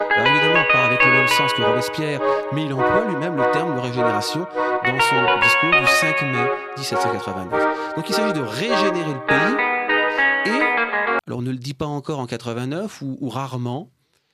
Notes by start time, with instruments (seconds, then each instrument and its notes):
0.11 clean electric guitar G#4
0.26 clean electric guitar B4
0.41 accordion D#4 G#4 B4
0.55 clean electric guitar C#5
0.70 clean electric guitar D#5
1.00 accordion D#4 G#4 B4, clean electric guitar C#5
1.31 clean electric guitar B4
1.59 accordion D#4 G#4 B4
2.19 accordion D#4 G#4 C#5
2.78 accordion D#4 F#4 B4
3.37 accordion D#4 F#4 B4
3.97 accordion D#4 F#4 A#4
4.55 accordion D#4 F#4 B4
4.85 clean electric guitar F#4
4.99 clean electric guitar A#4
5.14 accordion C#4 F#4 A#4
5.28 clean electric guitar B4
5.42 clean electric guitar C#5
5.72 accordion C#4 F#4 C#5, clean electric guitar D#5
5.87 clean electric guitar D#5
6.02 clean electric guitar C#5
6.32 accordion C#4 F#4 G#4
6.91 accordion C#4 F#4 A#4
7.52 accordion D#4 G4 A#4
8.10 accordion D#4 G4 A#4
8.69 accordion D#4 G4 C#5
9.28 clean electric guitar G#3, accordion D#4 G4 A#4
9.59 clean electric guitar B3
9.87 accordion D#4 G#4 B4, clean electric guitar D#4
10.18 clean electric guitar C#4
10.47 accordion D#4 G#4 A#4
10.61 clean electric guitar B3
10.77 clean electric guitar A#3
10.93 clean electric guitar G#3
11.06 clean electric guitar A#3, accordion C#4 F#4 A#4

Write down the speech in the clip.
Alors évidemment, pas avec le même sens que Robespierre, mais il emploie lui-même le terme de régénération dans son discours du 5 mai 1789. Donc il s'agit de régénérer le pays et, alors on ne le dit pas encore en 89 ou, rarement,